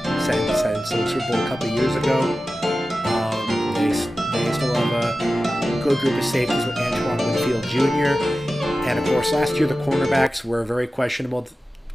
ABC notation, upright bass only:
X:1
M:4/4
L:1/8
Q:"Swing" 1/4=140
K:Dm
V:1 name="Upright bass" clef=bass
F,,,2 A,,,2 C,,2 ^C,, z | D,,2 E,,2 F,,2 A,,2 | G,,2 E,,2 D,,2 C,,2 | B,,,2 D,, z C,,2 B,,,2 |
A,,,2 =B,,,2 C,,2 D,,2 | F,,2 E,,2 D,,2 F,,2 |]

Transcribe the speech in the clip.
since since the Super Bowl a couple years ago. Um, they they still have a good group of safeties with Antoine Winfield Jr. And of course, last year the cornerbacks were very questionable.